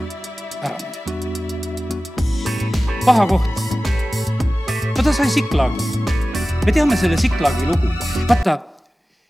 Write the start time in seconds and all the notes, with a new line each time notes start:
Already playing: G3 E4 D5 E5
0.10 closed hi-hat
0.24 closed hi-hat
0.38 closed hi-hat
0.51 closed hi-hat
0.66 closed hi-hat
0.79 closed hi-hat
0.94 closed hi-hat
1.06 E2 G3 B3 D4 F#4, closed hi-hat
1.22 closed hi-hat
1.35 closed hi-hat
1.49 closed hi-hat
1.63 closed hi-hat
1.77 closed hi-hat
1.89 E2 G3 B3 D4 F#4, closed hi-hat
2.05 closed hi-hat
2.17 A1 G3 B3 C#4 E4 A4 C#5 B5, kick, closed hi-hat, crash
2.45 A2 G4 A4 B4 C#5, open hi-hat
2.60 A2, closed hi-hat
2.73 A1, kick, snare, closed hi-hat
2.87 G4 A4 B4 C#5
3.01 A2, open hi-hat
3.16 closed hi-hat
3.29 A1, kick, closed hi-hat
3.56 A2, muted clean electric guitar stroke, open hi-hat
3.70 A2 G3 B3 C#4 E4, muted clean electric guitar stroke, closed hi-hat
3.84 A1 G4 A4 B4 C#5, kick, snare, closed hi-hat
3.99 closed hi-hat
4.12 A2, open hi-hat
4.26 A2, closed hi-hat
4.39 A1 G3 B3 C#4 E4 C#6, kick, closed hi-hat
4.67 A2 G4 A4 B4 E5, open hi-hat
4.82 A2, closed hi-hat
4.96 A1, kick, snare, closed hi-hat
5.09 G4 A4 B4 C#5
5.23 A2, open hi-hat
5.38 closed hi-hat
5.50 A1 G3 B3 C#4 E4, kick, closed hi-hat
5.79 A2, muted clean electric guitar stroke, open hi-hat
5.93 A2, muted clean electric guitar stroke, closed hi-hat
6.06 A1 G4 A4 B4 C#5, kick, snare, closed hi-hat
6.21 closed hi-hat
6.34 E1 G3 B3 D4 E4 F#4 G4 D5 F#5 E6, open hi-hat
6.49 E1, closed hi-hat
6.62 E2 G3 B3 D4 F#5, kick, closed hi-hat
6.89 E1 E4 F#4 G4 D5, open hi-hat
7.04 E1, closed hi-hat
7.18 E2, kick, snare, closed hi-hat
7.31 E4 F#4 G4 D5
7.45 E1, open hi-hat
7.59 closed hi-hat
7.73 E2, kick, closed hi-hat
8.00 E1, muted clean electric guitar stroke, open hi-hat
8.15 E1 G3 B3 D4 F#4, muted clean electric guitar stroke, closed hi-hat
8.28 E2 E4 F#4 G4 D5, kick, snare, closed hi-hat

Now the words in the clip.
ära mine. paha koht. no ta sai Siklaagi. me teame selle Siklaagi lugu. vaata,